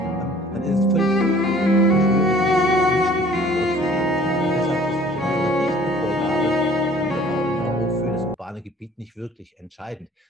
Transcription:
0.00 0.50 A#3 soft
0.04 1.95 E2 soft
0.51 1.43 G3 soft
0.51 1.43 A#3 soft
0.51 1.44 C4 soft
0.98 1.22 G4 medium
1.20 1.45 E4 medium
1.43 1.95 G3 soft
1.43 1.95 A#3 soft
1.43 2.39 C4 soft
1.43 1.68 F4 medium
1.66 1.91 E4 medium
1.90 3.84 D#2 medium
1.90 3.34 F#4 medium
2.38 3.33 F3 soft
2.38 3.33 A3 soft
2.43 3.33 C4 soft
3.33 4.24 F3 soft
3.33 3.84 A3 soft
3.33 3.84 C4 soft
3.33 3.78 F4 medium
3.79 5.68 C#2 medium
3.79 5.17 D#4 medium
4.24 5.20 F3 soft
4.24 5.21 A#3 soft
4.30 5.21 C#4 soft
5.21 6.15 F3 soft
5.21 6.15 A#3 soft
5.21 5.69 C#4 medium
5.21 6.16 C#4 soft
5.68 7.61 C#2 soft
5.68 7.11 D#4 medium
6.16 7.08 F3 soft
6.16 7.09 A#3 soft
6.16 7.10 C#4 soft
7.10 7.61 F3 soft
7.10 8.05 A#3 soft
7.10 7.57 C#4 medium
7.10 8.05 C#4 soft
7.58 8.34 A#1 medium
8.06 8.34 F#3 soft
8.06 8.34 A#3 soft
8.06 8.34 C#4 soft

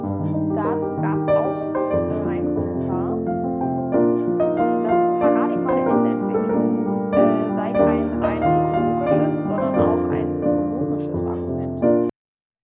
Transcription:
0.03 1.89 G2 soft
0.19 0.96 D#3 soft
0.33 0.64 D#4 soft
0.50 0.80 G4 soft
0.65 1.27 D#4 soft
0.65 1.30 A#4 medium
0.82 1.11 G4 soft
0.97 1.90 D#3 medium
1.13 1.43 G4 soft
1.28 1.59 D#4 soft
1.28 1.73 D5 medium
1.45 1.75 G4 soft
1.60 1.92 D#4 soft
1.75 1.92 G4 soft
1.75 1.92 C5 medium
1.91 2.56 F2 soft
1.91 3.21 D5 medium
2.09 2.57 D3 soft
2.25 2.57 F3 soft
2.42 2.58 D4 soft
2.57 3.89 F2 soft
2.75 3.59 C3 soft
2.92 3.25 F3 soft
3.09 3.92 A3 soft
3.27 3.92 F3 soft
3.27 3.58 F5 soft
3.44 3.93 C4 soft
3.61 3.93 C3 soft
3.61 3.92 G5 soft
3.78 3.94 C5 soft
3.92 5.86 A#2 soft
3.92 4.40 D4 medium
3.92 4.40 F4 soft
3.92 4.40 A#4 soft
3.92 4.39 D5 medium
4.27 4.90 F3 soft
4.40 4.58 D#4 medium
4.40 4.57 D#5 medium
4.57 5.23 A#3 soft
4.57 4.90 F4 medium
4.57 4.87 F5 medium
4.89 5.54 F3 soft
4.89 5.23 F4 medium
4.89 5.24 F5 medium
5.21 5.88 A#3 soft
5.21 5.70 D4 medium
5.21 5.70 F4 medium
5.21 5.73 D5 medium
5.56 5.88 F3 soft
5.69 5.88 C4 medium
5.69 5.88 C5 medium
5.86 6.51 A#2 medium
5.86 6.35 D4 medium
5.86 6.33 A#4 medium
5.90 6.35 A#3 medium
5.90 6.35 G4 medium
6.21 6.84 G3 soft
6.34 6.53 A3 soft
6.34 6.51 A4 medium
6.49 7.16 A#2 soft
6.49 7.13 A#3 soft
6.49 7.11 A#4 medium
6.54 7.14 D4 soft
6.86 7.48 G3 soft
7.13 7.62 D4 medium
7.13 7.60 D5 medium
7.17 7.80 A#2 soft
7.17 7.62 G4 medium
7.49 7.80 G3 soft
7.74 8.28 D5 medium
7.79 9.73 D#2 medium
7.79 8.25 D4 medium
7.79 8.25 G4 medium
7.79 8.25 A#4 medium
8.13 8.77 A#2 soft
8.24 8.43 D#5 medium
8.28 8.44 D#4 medium
8.42 9.09 D#3 soft
8.42 8.72 F5 medium
8.46 8.76 F4 medium
8.74 9.08 F4 medium
8.74 9.10 F5 medium
8.78 9.75 A#2 soft
9.06 9.57 D4 medium
9.06 9.55 D5 medium
9.11 9.76 D#3 soft
9.11 9.58 G4 medium
9.45 9.77 G3 soft
9.58 9.77 C4 soft
9.58 9.75 C5 medium
9.74 10.41 D4 soft
9.74 10.41 F4 medium
9.74 10.41 A#4 soft
9.74 10.41 D5 medium
9.78 11.11 F2 medium
10.12 10.79 D3 soft
10.42 11.12 F3 soft
10.42 11.44 D4 soft
10.42 11.44 F4 soft
10.42 11.43 D5 medium
10.81 11.14 D3 soft
11.14 11.80 F2 soft
11.47 11.80 C3 soft
11.81 12.10 A#2 soft
11.81 12.10 D4 medium
11.81 12.10 F4 soft
11.81 12.10 A#4 soft
11.81 12.10 D5 medium

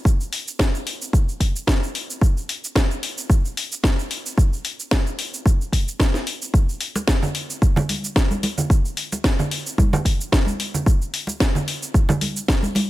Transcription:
0.05 kick loud
0.05 cabasa medium
0.21 cabasa soft
0.33 open hi-hat loud
0.48 cabasa medium
0.59 kick loud
0.59 snare loud
0.59 cabasa medium
0.75 cabasa soft
0.87 open hi-hat loud
1.02 cabasa medium
1.13 kick loud
1.13 cabasa medium
1.29 cabasa soft
1.40 kick medium
1.40 open hi-hat loud
1.56 cabasa medium
1.67 kick loud
1.67 snare loud
1.67 cabasa medium
1.83 cabasa soft
1.95 open hi-hat loud
2.10 cabasa medium
2.21 kick loud
2.21 cabasa soft
2.37 cabasa soft
2.49 open hi-hat loud
2.64 cabasa medium
2.76 kick loud
2.76 snare loud
2.76 cabasa medium
2.91 cabasa soft
3.03 open hi-hat loud
3.18 cabasa medium
3.30 kick loud
3.30 cabasa medium
3.45 cabasa soft
3.57 open hi-hat loud
3.72 cabasa medium
3.84 kick loud
3.84 snare loud
3.84 cabasa medium
3.99 cabasa soft
4.11 open hi-hat loud
4.26 cabasa medium
4.38 kick loud
4.38 cabasa medium
4.53 cabasa soft
4.65 open hi-hat loud
4.80 cabasa medium
4.91 kick loud
4.91 snare loud
4.91 cabasa medium
5.07 cabasa soft
5.19 open hi-hat loud
5.34 cabasa medium
5.46 kick loud
5.46 cabasa medium
5.61 cabasa soft
5.73 kick medium
5.73 open hi-hat loud
5.88 cabasa medium
6.00 kick loud
6.00 snare loud
6.00 cabasa medium
6.14 snare soft
6.14 cabasa soft
6.27 open hi-hat loud
6.42 cabasa medium
6.54 kick loud
6.54 cabasa medium
6.69 cabasa soft
6.81 open hi-hat loud
6.96 muted conga medium
6.96 cabasa medium
7.08 kick loud
7.08 snare loud
7.08 cabasa medium
7.22 low conga medium
7.22 cabasa soft
7.35 open hi-hat loud
7.50 cabasa medium
7.62 kick loud
7.62 cabasa medium
7.76 muted conga medium
7.76 low conga medium
7.76 cabasa soft
7.89 open hi-hat loud
7.89 high conga medium
8.04 cabasa medium
8.16 kick loud
8.16 snare loud
8.16 cabasa medium
8.31 high conga medium
8.31 cabasa soft
8.43 open hi-hat loud
8.43 muted conga soft
8.43 high conga medium
8.58 low conga medium
8.58 cabasa medium
8.70 kick loud
8.70 cabasa soft
8.85 cabasa soft
8.97 open hi-hat loud
9.12 muted conga medium
9.12 cabasa medium
9.24 kick loud
9.24 snare loud
9.24 cabasa medium
9.39 low conga medium
9.39 cabasa soft
9.51 open hi-hat medium
9.67 cabasa medium
9.78 kick loud
9.78 high conga medium
9.78 cabasa medium
9.93 muted conga medium
9.93 low conga medium
9.93 cabasa soft
10.05 kick medium
10.05 open hi-hat loud
10.21 cabasa medium
10.32 kick loud
10.32 snare loud
10.32 cabasa medium
10.46 high conga medium
10.46 cabasa soft
10.60 open hi-hat loud
10.74 low conga medium
10.74 cabasa medium
10.86 kick loud
10.86 cabasa medium
11.02 cabasa soft
11.14 open hi-hat loud
11.27 muted conga medium
11.27 cabasa medium
11.40 kick loud
11.40 snare loud
11.40 cabasa medium
11.55 low conga medium
11.55 cabasa soft
11.68 open hi-hat loud
11.83 cabasa medium
11.94 kick loud
11.94 cabasa medium
12.09 muted conga medium
12.09 low conga medium
12.09 cabasa soft
12.21 open hi-hat loud
12.21 high conga medium
12.37 cabasa medium
12.48 kick loud
12.48 snare loud
12.48 cabasa medium
12.63 high conga medium
12.63 cabasa soft
12.75 open hi-hat medium
12.75 muted conga medium
12.75 high conga medium

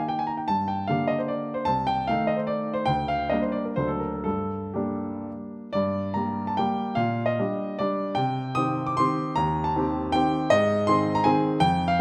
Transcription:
0.00 0.46 D#3 soft
0.00 0.46 A#3 soft
0.00 0.46 G4 medium
0.00 0.11 G#5 medium
0.09 0.20 G5 medium
0.19 0.30 G#5 medium
0.27 0.39 A#5 medium
0.37 0.49 G5 medium
0.48 0.88 G2 medium
0.48 0.68 A5 loud
0.68 0.89 G5 medium
0.87 1.66 D3 medium
0.87 1.65 A#3 medium
0.87 1.66 G4 medium
0.87 1.10 F5 medium
1.08 1.19 D#5 medium
1.19 1.30 C5 medium
1.28 1.56 D5 medium
1.54 1.68 C5 medium
1.65 2.07 C2 medium
1.65 1.87 A5 loud
1.87 2.09 G5 loud
2.07 2.86 D#3 medium
2.07 2.86 A3 medium
2.07 2.86 D#4 medium
2.07 2.29 F5 medium
2.27 2.39 D#5 medium
2.36 2.49 C5 medium
2.47 2.75 D5 medium
2.74 2.88 C5 medium
2.86 3.30 D2 medium
2.86 3.09 G5 loud
3.08 3.32 F5 medium
3.30 3.73 G3 soft
3.30 3.73 A#3 medium
3.30 3.73 D4 medium
3.30 3.43 D#5 medium
3.42 3.54 C5 medium
3.52 3.65 D5 medium
3.65 3.77 A#4 medium
3.76 4.24 D2 soft
3.76 4.21 F#3 soft
3.76 4.21 A3 soft
3.76 4.22 D4 soft
3.76 3.89 C5 medium
3.88 4.00 A4 medium
4.00 4.13 A#4 medium
4.14 4.22 A4 medium
4.24 4.75 G2 medium
4.24 4.75 A4 medium
4.74 5.70 G3 soft
4.74 5.69 A#3 soft
4.74 5.70 D4 medium
4.74 5.26 G4 medium
5.73 6.15 G2 medium
5.73 6.16 D5 medium
6.14 6.53 G3 soft
6.14 6.54 A#3 soft
6.14 6.54 G4 soft
6.14 6.46 A#5 medium
6.47 6.57 A5 medium
6.57 6.94 G3 medium
6.57 6.94 A#3 medium
6.57 6.94 G4 medium
6.57 6.97 G5 medium
6.95 7.37 A#2 medium
6.95 7.27 F5 medium
7.26 7.79 D#5 medium
7.39 7.77 G3 soft
7.39 7.77 D4 soft
7.39 7.77 G4 medium
7.79 8.14 G3 medium
7.79 8.14 D4 medium
7.79 8.14 G4 medium
7.79 8.17 D5 medium
8.15 8.56 C3 medium
8.15 8.56 G5 loud
8.55 8.94 D#3 medium
8.55 8.94 C4 medium
8.55 8.94 G4 medium
8.55 8.87 D#6 loud
8.87 8.97 D6 medium
8.97 9.33 D#3 medium
8.97 9.33 C4 medium
8.97 9.33 G4 medium
8.97 9.36 C6 loud
9.36 9.74 D#2 medium
9.36 9.64 A#5 loud
9.64 10.12 A5 medium
9.76 10.10 D#3 medium
9.76 10.10 C4 medium
9.76 10.11 G4 medium
10.12 10.47 D#3 medium
10.12 10.48 C4 medium
10.12 10.48 G4 medium
10.12 10.50 G5 loud
10.50 10.88 G#2 medium
10.50 10.88 D#5 loud
10.87 11.23 D#3 medium
10.87 11.23 C4 medium
10.87 11.23 G#4 medium
10.87 11.17 C6 loud
11.15 11.25 A#5 loud
11.24 11.58 D#3 medium
11.24 11.58 C4 medium
11.24 11.58 G#4 medium
11.24 11.61 G#5 loud
11.60 11.99 F2 medium
11.60 11.89 G5 loud
11.88 12.00 F5 loud

